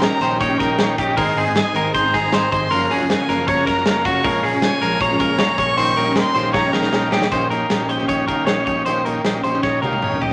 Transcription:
Already playing: A#2 D#3 G3 A#3 C#4 D#4 G4 A#4
0.02 C#4 D#4 G4 A#4 A#5, snare, hi-hat pedal, open hi-hat
0.21 A#1 A#2 D#3 A#3 C#4 D#4 G4 A#4 C5, hi-hat pedal, open hi-hat
0.40 A#1 C#4 D#4 G4 A#4 C#5 G5, kick, hi-hat pedal, open hi-hat
0.49 A#2 D#3 A#3 C#4 G4
0.59 A#1 C#4 D#4 G4 A#4, kick, snare, hi-hat pedal, open hi-hat
0.78 A#1 D#3 A#3 C#4 D#4 G4 C#5, snare, hi-hat pedal, open hi-hat
0.98 A#1 C#4 D#4 G4 A#4, kick, hi-hat pedal, open hi-hat
1.16 G#1 G#2 D#3 G#3 C4 D#4 G#4 A#4 C5, kick, hi-hat pedal, open hi-hat
1.36 G#1 C4 D#4 G#4 C5, hi-hat pedal, open hi-hat
1.47 G#2 D#3 G#3 C4 D#4
1.55 C4 D#4 G#4 D#5 G#5, snare, hi-hat pedal, open hi-hat
1.74 G#1 G#2 D#3 G#3 C4 D#4 G#4 A#4 C5, hi-hat pedal, open hi-hat
1.94 G#1 C4 D#4 G#4 C5 A#5, kick, hi-hat pedal, open hi-hat
2.03 G#2 D#3 G#3 C4 D#4
2.13 G#1 C4 D#4 G#4 C5, kick, snare, hi-hat pedal, open hi-hat
2.32 G#1 D#3 G#3 C4 D#4 G#4 C5, snare, hi-hat pedal, open hi-hat
2.51 G#1 C4 D#4 G#4 A#4 C5 C6, kick, hi-hat pedal, open hi-hat
2.70 F#1 F#2 C#3 F3 A#3 C#4 F4 F#4 G#4 A#4, hi-hat pedal, open hi-hat
2.89 F#1 C#4 F4 F#4 G#4 A#4, hi-hat pedal, open hi-hat
2.99 F#2 C#3 F3 A#3 C#4
3.09 C#4 F4 F#4 A#4 G#5, snare, hi-hat pedal, open hi-hat
3.28 F#1 F#2 C#3 F3 A#3 C#4 F4 F#4 A#4 C5, hi-hat pedal, open hi-hat
3.48 F#1 C#4 F4 F#4 A#4 C#5 A#5, kick, hi-hat pedal, open hi-hat
3.57 F#2 C#3 F3 A#3 C#4
3.67 F#1 C#4 F4 F#4 A#4, kick, snare, hi-hat pedal, open hi-hat
3.86 F#1 C#3 F3 A#3 C#4 F4 F#4 A#4, snare, hi-hat pedal, open hi-hat
4.05 F#1 C#4 F4 F#4 A#4 C#6, kick, hi-hat pedal, open hi-hat
4.23 A#1 A#2 F3 G#3 A#3 C#4 F4 G#4 A#4, kick, hi-hat pedal, open hi-hat
4.43 A#1 C#4 F4 G#4 A#4, hi-hat pedal, open hi-hat
4.54 A#2 F3 G#3 C#4
4.62 C#4 F4 G#4 C#5 G#5, snare, hi-hat pedal, open hi-hat
4.81 A#1 A#2 F3 G#3 C#4 F4 G#4 A#4, hi-hat pedal, open hi-hat
5.00 A#1 C#4 F4 G#4 C5 C#5 A#5, kick, hi-hat pedal, open hi-hat
5.11 A#2 F3 G#3 C#4
5.20 A#1 C#4 F4 G#4 A#4 C#5, kick, snare, hi-hat pedal, open hi-hat
5.38 A#1 A#2 F3 G#3 C#4 F4 G#4 A#4 C#5, snare, hi-hat pedal, open hi-hat
5.58 A#1 C#4 F4 G#4 A#4 C#5 C#6, kick, hi-hat pedal, open hi-hat
5.76 A#1 A#2 D#3 G3 A#3 C#4 D#4 G4 A#4 C5, hi-hat pedal, open hi-hat
5.96 A#1 C#4 D#4 G4 A#4, hi-hat pedal, open hi-hat
6.07 A#2 D#3 A#3 C#4 G4
6.16 C#4 D#4 G4 A#4 C6, snare, hi-hat pedal, open hi-hat
6.34 A#1 A#2 D#3 A#3 C#4 D#4 G4 A#4 C5, hi-hat pedal, open hi-hat
6.53 A#1 C#4 D#4 G4 A#4 C#5 A#5, kick, snare
6.64 A#2 D#3 A#3 C#4 G4
6.72 A#1 C#4 D#4 G4 A#4, snare
6.83 snare
6.91 A#1 D#3 A#3 C#4 D#4 G4 A#4, snare
6.95 G4
7.10 A#1 C#4 D#4 G4 A#4, snare
7.22 snare
7.31 A#1 A#2 D#3 A#3 C#4 D#4 G4 C5, kick, closed hi-hat
7.50 D#3 A#3 C#4 D#4 G4 A#4, closed hi-hat
7.70 A#1 C#4 D#4 G4, snare, closed hi-hat
7.81 A#3 C#4 G4
7.89 A#1 C#4 D#4 G4 C5, closed hi-hat
8.00 A#2 D#3 A#3 C#4 G4
8.08 A#1 C#4 D#4 G4 C#5, kick, closed hi-hat
8.27 C2 A#2 D#3 A#3 C#4 D#4 G4 A#4, kick, closed hi-hat
8.46 A#1 C#4 D#4 G4 C#5, snare, closed hi-hat
8.57 A#3 C#4 G4
8.66 A#1 C#4 D#4 G4 C#5, kick, closed hi-hat
8.86 A#1 A#2 D#3 A#3 C#4 D#4 G4 C5, closed hi-hat
9.05 D#3 A#3 C#4 D#4 G4 A#4, closed hi-hat
9.25 A#1 C#4 D#4 G4, snare, closed hi-hat
9.36 A#3 C#4 G4
9.44 A#1 C#4 D#4 G4 C5, closed hi-hat
9.54 A#2 D#3 A#3 C#4 G4
9.63 A#1 C#4 D#4 A#4 C#5, kick, snare
9.82 C2 A#2 D#3 A#3 C#4 D#4 G4 A#4, high tom
9.93 high tom
10.02 A#1 C#4 D#4 G4 C#5, mid tom
10.12 A#3 C#4 G4, mid tom
10.21 A#1 C#4 D#4 G4 D#5, floor tom

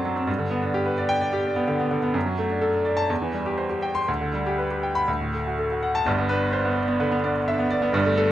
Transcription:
Already playing: F#2 F#3 C4 D4 A4 C5 D5 A5
0.05 F#3
0.16 C4
0.27 G2
0.38 D3
0.51 B3
0.62 D4
0.74 G4
0.86 B4
0.98 D5
1.09 G5
1.21 D5
1.33 G4
1.44 D4
1.56 B3
1.68 D3
1.80 B3
1.91 D3
2.03 B3
2.14 F#2
2.26 F#3
2.38 A3
2.50 D4
2.61 A4
2.73 D4
2.85 D5
2.97 A5
3.10 E2
3.22 E3
3.33 G3
3.46 G4
3.58 C5
3.70 G4
3.82 G5
3.95 C6
4.08 D2
4.21 D3
4.33 G3
4.47 G4
4.58 B4
4.71 G4
4.83 G5
4.95 B5
5.08 D2
5.20 A2
5.34 A3
5.47 F#4
5.59 A4
5.71 F#4
5.83 F#5
5.95 A5
6.06 G1 G2 D5
6.18 B3
6.29 D4 B4
6.53 D4 C5
6.65 B3
6.75 D5
6.88 B3
7.00 D3 B4
7.11 B3
7.24 D4 D5
7.48 D4 E5
7.59 B3
7.71 D5
7.82 B3
7.93 G1 G2 D5
8.06 A3
8.18 D4 A4

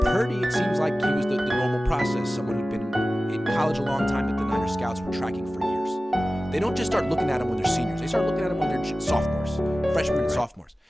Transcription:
0.06 B2 F#5 F#6
0.43 A6
0.54 G#3 D4 F#4 G#5 G#6
1.03 G#3 D4 F#4 F#5 F#6
1.39 F#6
1.50 B2 G#5 G#6
1.99 G#3 C#4 F4 B5 B6
2.48 G#3 C#4 F4
2.93 A2 A3 C#4 F#4 F#5 F#6
3.46 B2 G#3 D4 B4 G#5 G#6
3.86 F#6
3.98 C#2 G#3 C#4 G#4 F5 F6
4.38 C#6
4.51 F#2 A4 A5
5.07 A3 C#4 F#4
5.61 A3 C#4 F#4 A5
6.13 F#1 F#2 F#5
6.68 A3 C#4 F#4
6.92 E5
7.18 A3 C#4 F#4 F#5
7.64 A1 A2 F#5
8.13 A3 C#4 F#4 C#5
8.61 A3 C#4 F#4 F#5
9.07 D1 D2 D5
9.58 A3 D4 F#4
9.83 C#5
10.08 A3 D4 F#4 D5

